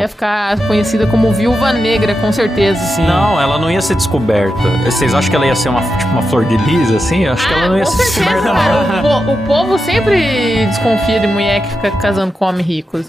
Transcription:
0.57 upright bass D2, clarinet A3, violin D5, darbuka dum
0.70 darbuka tek
0.81 hammered dulcimer A3 D4 F#4 A4, clarinet A3, violin C#5, darbuka tek
0.93 darbuka tek
1.02 upright bass A1, clarinet A3, violin D5, darbuka tek
1.15 darbuka tek
1.27 hammered dulcimer A3 D4 F#4 A4, clarinet A3, violin C#5
1.48 upright bass D2, clarinet A3, violin D5, darbuka tek
1.72 hammered dulcimer A3 D4 F#4 A4, clarinet D4, violin F#5, darbuka tek
1.84 darbuka tek
1.94 upright bass A1, clarinet A3, violin D5, darbuka dum
2.16 hammered dulcimer A3 D4 F#4 A4, darbuka tek
2.29 clarinet A3, violin C#5
2.35 hammered dulcimer A3 D4 F#4 A4, clarinet B3, violin D5, darbuka tek
2.47 darbuka tek
2.56 upright bass A1, clarinet C#4, violin E5, darbuka dum
2.64 clarinet D4, violin F#5
2.70 darbuka tek
2.74 clarinet C#4, violin E5
2.81 hammered dulcimer A3 C#4 E4 A4, darbuka tek
2.92 darbuka tek
3.02 upright bass E2, darbuka tek
3.15 darbuka tek
3.27 hammered dulcimer A3 C#4 E4 A4, darbuka tek
3.47 upright bass A1, darbuka tek
3.72 hammered dulcimer A3 C#4 E4 A4, darbuka tek
3.82 darbuka tek
3.93 upright bass E2, darbuka dum
4.04 darbuka tek
4.16 hammered dulcimer A3 C#4 E4 A4, darbuka tek
4.34 hammered dulcimer A3 C#4 E4 A4, darbuka tek
4.45 darbuka tek
4.55 upright bass B1, violin F#5, darbuka dum
4.59 clarinet D4
4.68 darbuka tek
4.80 hammered dulcimer B3 D4 F#4 B4, darbuka tek
4.85 clarinet E4 F#4, violin G5 A5
4.91 clarinet E4, darbuka tek
4.95 violin G5
5.01 upright bass F#2, darbuka tek
5.05 clarinet D4, violin F#5
5.14 darbuka tek
5.26 hammered dulcimer B3 D4 F#4 B4, darbuka tek
5.31 clarinet C#4, violin E5
5.47 upright bass B1, darbuka tek
5.51 clarinet D4, violin F#5
5.70 hammered dulcimer B3 D4 F#4 B4, darbuka tek
5.75 clarinet C#4, violin E5
5.80 clarinet B3, violin D5, darbuka tek
5.88 clarinet C#4, violin E5
5.93 upright bass F#2, darbuka dum
6.05 darbuka tek
6.14 hammered dulcimer B3 D4 F#4 B4, darbuka tek
6.18 clarinet B3, violin D5
6.34 hammered dulcimer B3 D4 F#4 B4, darbuka tek
6.38 clarinet B3, violin D5
6.47 darbuka tek
6.56 upright bass G1, clarinet D4, violin G5, darbuka dum
6.64 clarinet D4, violin F#5
6.75 clarinet E4, violin G5
6.80 hammered dulcimer B3 D4 G4 B4, darbuka tek
6.92 darbuka tek
7.02 upright bass D2, darbuka tek
7.16 darbuka tek
7.25 hammered dulcimer B3 D4 G4 B4, darbuka tek
7.37 darbuka tek
7.48 upright bass G1, darbuka tek, darbuka dum
7.71 hammered dulcimer B3 D4 G4 B4, darbuka tek
7.83 darbuka tek
7.93 upright bass D2, darbuka dum
8.05 darbuka tek
8.16 hammered dulcimer B3 D4 G4 B4, darbuka tek
8.27 darbuka tek
8.35 hammered dulcimer B3 D4 G4 B4, darbuka tek
8.47 darbuka tek
8.56 upright bass D2, clarinet A3, violin D5, darbuka dum
8.69 darbuka tek
8.78 hammered dulcimer A3 D4 F#4 A4, darbuka tek
8.83 clarinet A3, violin C#5
8.93 darbuka tek
9.02 upright bass A1, clarinet A3, violin D5, darbuka tek
9.15 darbuka tek
9.24 hammered dulcimer A3 D4 F#4 A4, clarinet A3, darbuka tek
9.29 violin C#5
9.46 upright bass D2, clarinet A3, violin D5, darbuka tek
9.53 clarinet A3, violin C#5
9.60 clarinet B3, violin D5
9.70 hammered dulcimer A3 D4 F#4 A4, clarinet D4, darbuka tek
9.75 violin F#5
9.83 darbuka tek
9.92 upright bass A1, clarinet A3, violin E5, darbuka dum
10.04 darbuka tek
10.14 hammered dulcimer A3 D4 F#4 A4, darbuka tek
10.26 clarinet B3, violin D5
10.34 hammered dulcimer A3 D4 F#4 A4, clarinet D4, violin F#5, darbuka tek
10.48 clarinet D4, violin F#5
10.54 upright bass A1, clarinet C#4, violin E5, darbuka dum
10.68 darbuka tek
10.79 hammered dulcimer A3 C#4 E4 A4, darbuka tek
10.91 darbuka tek
11.02 upright bass E2, darbuka tek
11.26 hammered dulcimer A3 C#4 E4 A4, darbuka tek
11.46 upright bass A1, darbuka tek
11.70 hammered dulcimer A3 C#4 E4 A4, darbuka tek
11.82 darbuka tek
11.93 upright bass E2, darbuka dum
12.03 darbuka tek
12.15 hammered dulcimer A3 C#4 E4 A4, darbuka tek

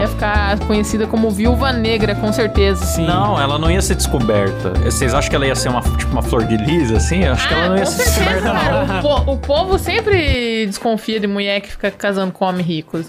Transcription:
Already playing: upright bass A1, nylon-string guitar A2 A3 C#4 E4
0.05 cavaquinho C#5, pandeiro, shaker
0.19 pandeiro, shaker
0.34 upright bass E2, nylon-string guitar E3 A3 C#4 E4, pandeiro, tamborim, shaker, surdo
0.49 pandeiro, shaker
0.61 cavaquinho A4, pandeiro, tamborim, shaker, surdo
0.74 upright bass E2, nylon-string guitar A3 C#4 E4, cavaquinho C#5, pandeiro, tamborim, shaker
0.89 upright bass E2, nylon-string guitar A2, pandeiro, shaker, surdo
1.04 nylon-string guitar A3 C#4 E4, pandeiro, tamborim, shaker
1.17 pandeiro, tamborim
1.30 pandeiro, shaker
1.44 upright bass A1, nylon-string guitar E3 A3 C#4 E4, cavaquinho E5, pandeiro, tamborim, shaker, surdo
1.60 pandeiro, tamborim, shaker
1.72 pandeiro
1.84 nylon-string guitar F3 C4 D4, pandeiro, tamborim, shaker
1.99 upright bass A#1, nylon-string guitar A#2, cavaquinho F5, pandeiro, tamborim, shaker, surdo
2.14 nylon-string guitar F3 C4 D4, pandeiro, shaker
2.27 cavaquinho E5, pandeiro, shaker
2.40 pandeiro, shaker
2.54 upright bass F2, nylon-string guitar F3 C4 D4, cavaquinho D5, pandeiro, tamborim, shaker, surdo
2.70 pandeiro, shaker
2.81 cavaquinho E5, pandeiro, tamborim, shaker, surdo
2.94 upright bass A#1, nylon-string guitar F3 C4 E4, pandeiro, tamborim, shaker
3.09 upright bass A1, nylon-string guitar A2, cavaquinho F5, pandeiro, shaker, surdo
3.24 nylon-string guitar F3 C4 E4, pandeiro, tamborim, shaker
3.36 cavaquinho D5, pandeiro, tamborim, shaker
3.49 pandeiro, shaker
3.64 upright bass C2, nylon-string guitar A2 F3 C4 E4, cavaquinho E5, pandeiro, tamborim, shaker, surdo
3.79 pandeiro, tamborim, shaker
3.91 cavaquinho F5, pandeiro, shaker
4.00 cavaquinho G5
4.04 nylon-string guitar F3 C4 D4, cavaquinho F5, pandeiro, tamborim, shaker
4.20 upright bass A1, nylon-string guitar A2, cavaquinho D5, pandeiro, tamborim, shaker, surdo
4.35 nylon-string guitar F3 C4 D4, pandeiro, shaker
4.47 cavaquinho C5, pandeiro, shaker
4.59 pandeiro, shaker
4.75 upright bass A1, nylon-string guitar A2 F3 C4 D4, cavaquinho D5, pandeiro, tamborim, shaker, surdo
4.90 pandeiro, shaker
5.02 cavaquinho E5, pandeiro, tamborim, surdo
5.14 upright bass A1, nylon-string guitar A3 D4 G4, pandeiro, tamborim, shaker
5.30 upright bass A#1, nylon-string guitar A#2, cavaquinho D5, pandeiro, shaker, surdo
5.44 nylon-string guitar A3 D4 G4, pandeiro, tamborim, shaker
5.57 cavaquinho C5, pandeiro, tamborim, shaker
5.69 pandeiro, shaker
5.85 upright bass C2, nylon-string guitar A#2 A3 D4 G4, cavaquinho D5, pandeiro, tamborim, shaker, surdo
5.99 pandeiro, tamborim, shaker
6.12 pandeiro
6.24 nylon-string guitar F3 A3 E4, pandeiro, tamborim, shaker
6.40 upright bass D2, nylon-string guitar D3, cavaquinho F5, pandeiro, tamborim, shaker, surdo
6.55 pandeiro, shaker
6.67 nylon-string guitar F3 A3 E4, cavaquinho A5, pandeiro, shaker
6.80 pandeiro, shaker
6.95 upright bass A1, nylon-string guitar A2, cavaquinho G5, pandeiro, tamborim, shaker, surdo
7.10 nylon-string guitar F3 A3 E4, pandeiro, shaker
7.22 cavaquinho F5, pandeiro, tamborim, surdo
7.34 upright bass D2, pandeiro, tamborim, shaker
7.50 upright bass E2, nylon-string guitar E3 A#3 E4 G4, cavaquinho E5, pandeiro, shaker, surdo
7.65 pandeiro, tamborim, shaker
7.77 nylon-string guitar A#3 E4 G4, cavaquinho F5, pandeiro, tamborim, shaker
7.90 pandeiro, shaker
8.06 upright bass E2, nylon-string guitar E3, cavaquinho E5, pandeiro, tamborim, shaker, surdo
8.20 nylon-string guitar A#3 E4 G4, pandeiro, tamborim, shaker
8.33 cavaquinho D5, pandeiro, shaker
8.45 nylon-string guitar E3 A3 C#4, cavaquinho C#5, pandeiro, tamborim, shaker
8.61 upright bass A1, nylon-string guitar A2, pandeiro, tamborim, shaker, surdo
8.75 nylon-string guitar E3 A3 C#4, pandeiro, shaker
8.88 pandeiro, shaker
9.01 pandeiro, shaker
9.16 upright bass E2, nylon-string guitar E3 A3 C#4, pandeiro, tamborim, shaker, surdo
9.32 pandeiro, shaker
9.43 pandeiro, tamborim, shaker
9.56 upright bass E2, nylon-string guitar E3 A3 C#4, pandeiro, tamborim, shaker
9.71 upright bass E2, nylon-string guitar A2, pandeiro, shaker, surdo
9.86 nylon-string guitar E3 A3 C#4, pandeiro, tamborim, shaker
9.99 pandeiro, tamborim, shaker
10.12 surdo, pandeiro, shaker
10.27 upright bass C#2, nylon-string guitar E3 A3 C#4, surdo, pandeiro, shaker

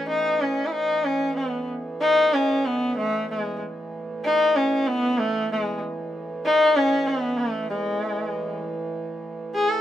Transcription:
Already playing: harmonium A2 E3
0.09 sarangi D#4
0.41 sarangi C#4
0.66 sarangi E4
0.72 sarangi D#4
1.05 sarangi C#4
1.37 sarangi B3
2.02 sarangi D#4
2.33 sarangi C#4
2.66 sarangi B3
2.98 sarangi A3
3.31 sarangi G#3
4.25 sarangi D#4
4.56 sarangi C#4
4.87 sarangi B3
5.20 sarangi A3
5.53 sarangi G#3
6.45 sarangi D#4
6.76 sarangi C#4
7.08 sarangi B3
7.39 sarangi A3
7.70 harmonium A2 E3, sarangi G#3
9.55 sarangi G#4
9.70 sarangi A4

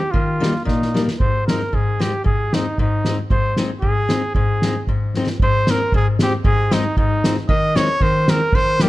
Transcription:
Already playing: trumpet G4
0.11 steel-string acoustic guitar D#3, trumpet F4, kick
0.40 steel-string acoustic guitar G3 A#3 D#4, snare
0.56 snare
0.65 steel-string acoustic guitar A#2, trumpet D#4, kick, snare
0.82 snare
0.94 steel-string acoustic guitar G3 A#3 D#4, snare
1.08 snare
1.20 steel-string acoustic guitar G#2, trumpet C5, kick
1.47 steel-string acoustic guitar G#3 C4 D#4, trumpet A#4, snare
1.60 snare
1.73 steel-string acoustic guitar G#2, trumpet G#4, kick
2.00 steel-string acoustic guitar G#3 C4 D#4, trumpet G4, snare
2.24 steel-string acoustic guitar G#2, trumpet G#4, kick
2.53 steel-string acoustic guitar G#3 C4 D#4, trumpet D#4, snare
2.78 steel-string acoustic guitar G#2, trumpet D#4, kick
3.05 steel-string acoustic guitar G#3 C4 D#4, snare
3.30 steel-string acoustic guitar G#2, trumpet C5, kick
3.56 steel-string acoustic guitar G#3 C4 D#4, snare
3.81 steel-string acoustic guitar G#2, trumpet G#4, kick
4.09 steel-string acoustic guitar G#3 C4 D#4, snare
4.35 steel-string acoustic guitar G#2, trumpet G#4, kick
4.62 steel-string acoustic guitar G#3 C4 D#4, snare
4.87 steel-string acoustic guitar G#2, kick
5.14 steel-string acoustic guitar G#3 C4 D#4, snare
5.27 snare
5.40 steel-string acoustic guitar G#2, trumpet C5, kick
5.67 steel-string acoustic guitar G#3 C4 D#4, trumpet A#4, snare, hi-hat pedal
5.92 steel-string acoustic guitar G#2, trumpet G#4, kick
6.19 steel-string acoustic guitar G#3 C4 D#4, trumpet G4, snare, hi-hat pedal
6.45 steel-string acoustic guitar G#2, trumpet G#4, kick
6.71 steel-string acoustic guitar G#3 C4 D#4, trumpet D#4, snare, hi-hat pedal
6.97 steel-string acoustic guitar G#2, trumpet D#4, kick
7.24 steel-string acoustic guitar G#3 C4 D#4, snare, hi-hat pedal
7.37 snare
7.49 steel-string acoustic guitar D#3, trumpet D#5, kick
7.75 steel-string acoustic guitar G#3 C4 D#4, trumpet C#5, snare, hi-hat pedal
8.01 steel-string acoustic guitar D#3, trumpet C5, kick
8.28 steel-string acoustic guitar G#3 C4 D#4, trumpet A#4, snare, hi-hat pedal
8.53 steel-string acoustic guitar D#3, trumpet C5, kick
8.79 steel-string acoustic guitar G3 A#3 D#4, trumpet G4, snare, hi-hat pedal

